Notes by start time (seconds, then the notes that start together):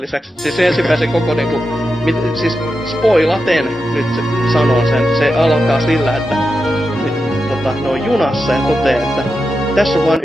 0.37 A#1 A#2 C#4 F4 F5 A#5, triangle
0.55 F3
0.71 F4 C5
0.88 C#5
0.97 A#4
1.04 F4 A#4
1.22 F4
1.37 A#2 D#4 G#4 D#5
1.55 F#3
1.70 D#4 F#4
1.86 F4 D#5
2.03 F#4 A#4
2.20 D#4
2.36 A1 A2 C4 F4 C6
2.52 A3
2.59 A#4
2.68 F4 A4
2.85 D#5
2.92 A4
3.02 C5
3.17 F4
3.34 A#1 A#2 C#4 F4 C#5 A#5
3.50 F3
3.56 F#4
3.66 F4
3.83 C#5
4.00 F4
4.16 C#4
4.32 A#2 F#4
4.47 A#3
4.64 A#4
4.80 C#5
4.96 A#4 C#5
5.13 C#4
5.30 A#1 A#2 C#4 D#5 G5
5.46 A#3 C5
5.62 G4
5.79 A#4 C#5
5.94 D#5
6.11 G4
6.28 G#1 G#2 C4 D#4 G#5
6.45 D#3
6.63 A#4
6.78 C5
6.88 G#4
6.96 A#1 A#2 C#4 F#4 C#5 F#5
7.13 F#4 C#5
7.29 G#1 G#2 F#4 G#5
7.47 G#3
7.65 F4 G#4
7.82 F3 C#5
7.98 G#2 C4 D#5
8.15 G#4 C5
8.32 C#2 C#3 C#4 F4 C#5 G#5
8.48 G#3
8.63 A#3 F4
8.79 G#4
8.94 G#3 F4 C#5 G#5
9.10 G#4
9.24 C#2 C#3 F#3 A#4 C#5 F#5
9.40 A#3
9.56 C#4
9.69 F#3 A#4
9.85 C#4 A#4 C#5 F#5
10.00 A#4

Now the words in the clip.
lisäksi. Siis ensimmäisen koko niinku, mit, siis spoilaten nyt sanon sen, se alkaa sillä, että tota, ne on junassa ja toteaa, että tässä on vain